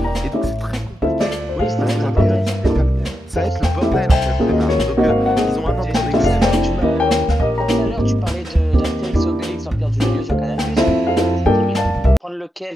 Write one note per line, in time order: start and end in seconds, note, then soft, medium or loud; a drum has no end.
0.00 0.29 E1 medium
0.00 0.30 A#4 medium
0.04 0.42 D5 medium
0.04 0.42 G5 medium
0.04 0.31 A#5 medium
0.15 snare soft
0.15 hi-hat pedal medium
0.32 0.43 A3 medium
0.32 0.43 C#4 medium
0.32 0.43 E4 medium
0.32 0.43 G4 medium
0.32 0.88 C#5 soft
0.32 0.70 E5 medium
0.32 muted upright bass stroke soft
0.43 0.87 A1 medium
0.43 brush sweep soft
0.43 kick soft
0.73 snare medium
0.73 hi-hat pedal medium
0.90 muted upright bass stroke soft
1.02 1.57 D2 medium
1.02 1.18 C4 medium
1.02 1.18 E4 medium
1.02 1.18 F4 medium
1.02 1.18 A4 medium
1.02 1.48 C5 medium
1.02 1.20 E5 medium
1.02 brush sweep soft
1.02 kick soft
1.20 1.75 F4 medium
1.20 1.61 A4 medium
1.20 1.50 D5 medium
1.20 snare medium
1.20 ride medium
1.31 hi-hat pedal medium
1.49 1.54 C5 medium
1.59 2.15 A2 medium
1.59 2.15 A4 medium
1.59 2.15 C5 medium
1.59 2.19 F5 medium
1.59 brush sweep soft
1.59 kick soft
1.78 2.16 C4 medium
1.78 2.16 D4 medium
1.78 2.16 F4 medium
1.78 2.16 G4 medium
1.89 snare medium
1.89 hi-hat pedal medium
2.17 2.73 G2 medium
2.17 2.34 A#3 medium
2.17 2.34 D4 medium
2.17 2.34 F4 soft
2.17 2.34 A4 medium
2.17 2.66 A#4 medium
2.17 2.66 E5 medium
2.17 brush sweep soft
2.17 kick soft
2.46 snare medium
2.46 hi-hat pedal medium
2.64 2.75 A#3 medium
2.64 2.75 D4 medium
2.64 2.75 E4 medium
2.64 3.20 G4 soft
2.64 2.75 A4 medium
2.64 3.20 A#4 soft
2.64 3.19 D5 medium
2.64 kick soft
2.64 snare soft
2.75 3.02 C2 medium
2.75 brush sweep soft
2.75 kick soft
3.04 3.31 E2 medium
3.04 snare soft
3.04 hi-hat pedal soft
3.33 3.60 F2 medium
3.33 3.89 A4 medium
3.33 3.89 C5 medium
3.33 3.62 F5 medium
3.33 brush sweep soft
3.33 kick soft
3.62 3.90 E2 medium
3.62 3.80 G5 medium
3.62 snare medium
3.62 hi-hat pedal soft
3.81 3.91 A3 medium
3.81 3.91 C4 medium
3.81 3.91 E4 medium
3.81 3.91 G4 medium
3.81 3.92 E5 medium
3.81 snare soft
3.91 4.35 C2 medium
3.91 4.47 A4 medium
3.91 4.10 C5 medium
3.91 3.99 F#5 medium
3.91 brush sweep soft
3.91 kick soft
4.10 4.48 C5 medium
4.10 4.48 E5 medium
4.10 4.48 G5 medium
4.10 kick medium
4.10 crash medium
4.21 hi-hat pedal medium
4.38 4.49 A#2 medium
4.38 4.77 A#3 medium
4.38 4.77 C#4 medium
4.38 4.77 F4 medium
4.38 4.77 G#4 medium
4.49 4.76 D#2 medium
4.49 4.68 F#4 medium
4.49 4.68 A#4 medium
4.49 4.67 D#5 medium
4.49 brush sweep soft
4.49 kick soft
4.60 snare soft
4.69 4.96 F#4 soft
4.69 5.06 A#4 soft
4.69 4.95 C#5 medium
4.69 snare soft
4.78 5.05 A#1 medium
4.78 snare medium
4.78 hi-hat pedal medium
4.97 5.35 A#3 medium
4.97 5.35 C4 medium
4.97 5.35 D#4 medium
4.97 5.35 F#4 medium
4.97 5.09 D#5 medium
5.07 5.63 G#1 medium
5.07 5.26 A#4 medium
5.07 5.26 C5 medium
5.07 5.27 F5 medium
5.07 brush sweep soft
5.07 kick soft
5.26 5.64 A#4 medium
5.26 5.64 C5 medium
5.26 5.53 F#5 medium
5.36 5.53 A#3 medium
5.36 5.53 C4 medium
5.36 5.53 D#4 medium
5.36 5.53 G#4 medium
5.36 snare medium
5.36 hi-hat pedal medium
5.65 6.21 A#1 medium
5.65 6.21 A4 medium
5.65 6.21 D5 medium
5.65 5.96 F5 medium
5.65 brush sweep soft
5.65 kick soft
5.94 6.11 G5 medium
5.94 snare medium
5.94 hi-hat pedal medium
6.13 6.23 A3 medium
6.13 6.23 C4 medium
6.13 6.23 D4 medium
6.13 6.23 F4 medium
6.13 6.23 E5 medium
6.13 snare soft
6.24 6.79 F1 medium
6.24 6.79 A4 medium
6.24 6.43 D5 medium
6.24 6.42 F5 loud
6.24 brush sweep soft
6.24 kick soft
6.41 6.80 C5 medium
6.41 6.80 D5 medium
6.41 6.79 G5 medium
6.41 snare medium
6.41 ride medium
6.52 6.69 A3 medium
6.52 6.69 C4 medium
6.52 6.69 D4 medium
6.52 6.69 E4 medium
6.52 hi-hat pedal medium
6.81 7.25 D#2 medium
6.81 7.25 A#3 medium
6.81 7.25 C#4 medium
6.81 7.25 E4 medium
6.81 7.25 G4 medium
6.81 7.01 A#4 medium
6.81 6.87 D#5 medium
6.81 brush sweep soft
6.81 kick soft
7.00 7.40 A#4 medium
7.00 7.55 C#5 medium
7.00 7.27 G5 loud
7.11 snare medium
7.11 hi-hat pedal medium
7.28 7.39 D2 medium
7.28 7.40 F5 medium
7.28 snare soft
7.39 7.83 A#1 medium
7.39 7.68 G4 medium
7.39 7.95 A#4 medium
7.39 7.45 D#5 medium
7.39 brush sweep soft
7.39 kick soft
7.58 7.96 C#5 medium
7.58 7.96 G5 medium
7.58 7.85 A#5 medium
7.68 7.85 A#3 medium
7.68 7.85 C#4 medium
7.68 7.85 E4 medium
7.68 7.85 G4 medium
7.68 snare medium
7.68 hi-hat pedal medium
7.86 7.97 G1 medium
7.97 8.24 G#1 medium
7.97 8.14 A#3 medium
7.97 8.14 C4 medium
7.97 8.15 D#4 medium
7.97 8.15 G4 medium
7.97 brush sweep soft
7.97 kick soft
8.26 8.54 D#2 medium
8.26 snare medium
8.26 hi-hat pedal medium
8.45 snare soft
8.55 9.10 D#2 medium
8.55 brush sweep medium
8.55 kick soft
8.73 9.12 A#3 medium
8.73 9.12 C4 medium
8.73 9.12 D#4 medium
8.73 9.12 G4 medium
8.73 kick medium
8.84 snare medium
8.84 hi-hat pedal medium
9.03 snare soft
9.13 9.69 E2 medium
9.13 9.58 A#3 medium
9.13 9.58 D4 medium
9.13 9.58 E4 medium
9.13 9.58 G4 medium
9.13 brush sweep soft
9.13 kick soft
9.42 snare medium
9.42 hi-hat pedal medium
9.71 10.15 A1 medium
9.71 brush sweep medium
9.71 kick soft
10.00 10.17 C4 medium
10.00 10.17 C#4 medium
10.00 10.17 F4 medium
10.00 10.18 G4 medium
10.00 snare medium
10.00 hi-hat pedal medium
10.18 muted upright bass stroke soft
10.29 10.85 D2 medium
10.29 10.76 A4 medium
10.29 10.78 C5 medium
10.29 10.57 F5 medium
10.29 brush sweep soft
10.29 kick soft
10.58 10.63 G5 medium
10.58 snare medium
10.58 hi-hat pedal medium
10.76 11.15 C4 medium
10.76 11.15 E4 medium
10.76 11.15 F4 medium
10.76 11.07 A4 medium
10.76 11.07 C5 medium
10.76 11.07 E5 medium
10.76 snare medium
10.76 ride medium
10.87 11.43 F2 medium
10.87 brush sweep medium
11.07 11.16 A4 medium
11.07 11.44 C5 medium
11.07 11.44 F5 medium
11.16 11.33 C4 medium
11.16 11.33 E4 medium
11.16 11.33 F4 medium
11.16 11.34 A4 medium
11.16 snare medium
11.16 hi-hat pedal medium
11.46 11.82 G2 medium
11.46 11.62 A#3 medium
11.46 11.62 D4 medium
11.46 11.62 F4 medium
11.46 11.62 A4 medium
11.46 12.01 A#4 medium
11.46 11.76 D5 medium
11.46 11.73 G5 medium
11.46 brush sweep soft
11.46 kick soft
11.75 12.04 D5 medium
11.75 12.03 F5 medium
11.75 12.03 A5 medium
11.75 snare medium
11.75 hi-hat pedal medium
11.85 11.94 F2 medium
11.95 12.03 B1 medium
12.04 12.17 C2 medium
12.04 12.17 G4 medium
12.04 12.17 A#4 medium
12.04 12.17 E5 medium